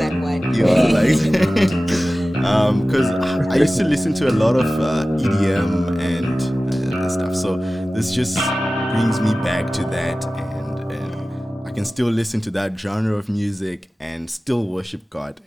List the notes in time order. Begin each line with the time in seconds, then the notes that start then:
0.11 F2
0.43 C2
0.75 D#2
1.39 G2
1.71 F2
2.35 C2
2.99 F#2
4.27 C2
4.59 D#2
5.24 G2
5.56 F2
6.23 C2
6.92 F#2
8.36 C2 G2 C3 G3 D#4